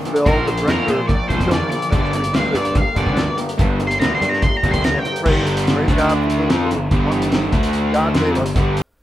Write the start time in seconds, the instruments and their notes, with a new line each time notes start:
Already playing: twelve-string acoustic guitar A#2 D3 F3 A#3 D4 A#4
0.05 overdriven electric guitar A#2 F3, closed hi-hat
0.15 twelve-string acoustic guitar F3 A#3 D4 A#4, closed hi-hat
0.26 picked electric bass A#1, overdriven electric guitar A#2 F3 A#3, twelve-string acoustic guitar A#2 D3 F3 A#3 D4 A#4, lead electric guitar A#4, kick, closed hi-hat
0.46 overdriven electric guitar A#2 F3, twelve-string acoustic guitar F3 A#3 D4 A#4, lead electric guitar C5, closed hi-hat
0.58 twelve-string acoustic guitar F3 A#3 D4 A#4, closed hi-hat
0.67 picked electric bass F2, overdriven electric guitar A#2 F3 A#3, twelve-string acoustic guitar A#2 D3 F3 A#3 D4 A#4, lead electric guitar A#4, snare, closed hi-hat
0.88 picked electric bass A#2, overdriven electric guitar A#2 F3, twelve-string acoustic guitar F3 A#3 D4 A#4, lead electric guitar C5, closed hi-hat
1.00 twelve-string acoustic guitar F3 A#3 D4 A#4
1.07 overdriven electric guitar A#2 F3, lead electric guitar D5, kick, closed hi-hat
1.22 twelve-string acoustic guitar F3 A#3 D4 A#4
1.29 picked electric bass A#1, overdriven electric guitar A#2 F3 A#3, twelve-string acoustic guitar F3, lead electric guitar C5, kick, closed hi-hat
1.33 twelve-string acoustic guitar A#3 D4 A#4
1.40 picked electric bass F2, twelve-string acoustic guitar F3 A#3 D4 A#4, kick, closed hi-hat
1.51 overdriven electric guitar A#2 F3, twelve-string acoustic guitar A#2 D3 F3 A#3 D4 A#4, lead electric guitar D5, snare, closed hi-hat
1.70 overdriven electric guitar A#2 F3, lead electric guitar D5, closed hi-hat
1.82 twelve-string acoustic guitar F3 A#3 D4 A#4, closed hi-hat
1.90 picked electric bass G1, overdriven electric guitar G2 D3 G3, twelve-string acoustic guitar G2, lead electric guitar D5, kick, closed hi-hat
1.94 twelve-string acoustic guitar D3 G3 A#3 D4 A#4
2.13 overdriven electric guitar G2 D3, twelve-string acoustic guitar G3 A#3, lead electric guitar D5, closed hi-hat
2.17 twelve-string acoustic guitar D4 A#4
2.24 twelve-string acoustic guitar G3 A#3 D4 A#4, closed hi-hat
2.33 picked electric bass D2, overdriven electric guitar G2 D3 G3, twelve-string acoustic guitar G2 D3 G3 A#3 D4 A#4, lead electric guitar F5, snare, closed hi-hat
2.55 picked electric bass G2, overdriven electric guitar G2 D3, twelve-string acoustic guitar G3 A#3 D4 A#4, lead electric guitar D5, closed hi-hat
2.65 twelve-string acoustic guitar G3 A#3 D4 A#4, closed hi-hat
2.75 overdriven electric guitar G2 D3, lead electric guitar F5, kick, closed hi-hat
2.86 twelve-string acoustic guitar G3 A#3 D4 A#4
2.96 picked electric bass G1, overdriven electric guitar G2 D3 G3, twelve-string acoustic guitar G3 A#3 D4 A#4, lead electric guitar D5, kick, closed hi-hat
3.06 picked electric bass D2, twelve-string acoustic guitar G3 A#3 D4 A#4, kick
3.17 twelve-string acoustic guitar G2 D3 G3 A#3 D4 A#4, overdriven electric guitar G2 D3, snare, closed hi-hat
3.37 overdriven electric guitar G2 D3, closed hi-hat
3.49 twelve-string acoustic guitar G3 A#3 D4 A#4, closed hi-hat
3.58 picked electric bass G1, overdriven electric guitar G2 D3 G3, twelve-string acoustic guitar G2 D3 G3 A#3 D4 A#4, kick, closed hi-hat
3.80 overdriven electric guitar G2 D3, twelve-string acoustic guitar G3 A#3 D4 A#4, closed hi-hat
3.87 lead electric guitar C6, closed hi-hat
3.91 twelve-string acoustic guitar G3 A#3 D4 A#4
4.00 picked electric bass D2, overdriven electric guitar G2 D3 G3, twelve-string acoustic guitar G2 D3 G3 A#3 D4, lead electric guitar A#5, snare, closed hi-hat
4.04 twelve-string acoustic guitar A#4
4.15 lead electric guitar C6
4.21 picked electric bass G2, overdriven electric guitar G2 D3, twelve-string acoustic guitar G3 A#3 D4 A#4, closed hi-hat
4.29 twelve-string acoustic guitar A#4, lead electric guitar A#5
4.33 twelve-string acoustic guitar G3 A#3 D4, snare
4.42 overdriven electric guitar G2 D3, lead electric guitar C6, kick, closed hi-hat
4.53 twelve-string acoustic guitar G3 A#3 D4 A#4, lead electric guitar A#5
4.63 picked electric bass G1, overdriven electric guitar G2 D3 G3, twelve-string acoustic guitar G3 A#3 D4 A#4, kick, closed hi-hat
4.71 picked electric bass D2, twelve-string acoustic guitar A#4, lead electric guitar C6, kick, closed hi-hat
4.75 twelve-string acoustic guitar G3 A#3 D4
4.84 twelve-string acoustic guitar G2 D3 G3 A#3 D4 A#4, overdriven electric guitar G2 D3, lead electric guitar A#5, snare, closed hi-hat
4.99 lead electric guitar G5
5.05 overdriven electric guitar G2 D3, closed hi-hat
5.16 twelve-string acoustic guitar G3 A#3 D4 A#4, closed hi-hat
5.26 picked electric bass G1, overdriven electric guitar G2 D3 G3, kick, crash
5.47 closed hi-hat
5.57 closed hi-hat
5.67 snare, closed hi-hat
5.88 picked electric bass D2, overdriven electric guitar D3 A3 D4, kick, closed hi-hat
5.98 snare, closed hi-hat
6.09 closed hi-hat
6.30 closed hi-hat
6.50 picked electric bass F2, overdriven electric guitar F3 C4 F4, snare, closed hi-hat
6.71 picked electric bass G1, overdriven electric guitar G2 D3, closed hi-hat
6.91 picked electric bass G1, overdriven electric guitar G2 D3 G3, kick, closed hi-hat
7.12 closed hi-hat
7.22 closed hi-hat
7.32 snare, closed hi-hat
7.52 picked electric bass D2, overdriven electric guitar D3 A3 D4, kick, closed hi-hat
7.63 closed hi-hat
7.73 closed hi-hat
7.94 closed hi-hat
8.14 picked electric bass F2, overdriven electric guitar F3 C4 F4, snare, closed hi-hat
8.35 picked electric bass G1, overdriven electric guitar G2 D3, closed hi-hat
8.46 closed hi-hat
8.55 picked electric bass G1, overdriven electric guitar G2 D3 G3, kick, closed hi-hat
8.77 closed hi-hat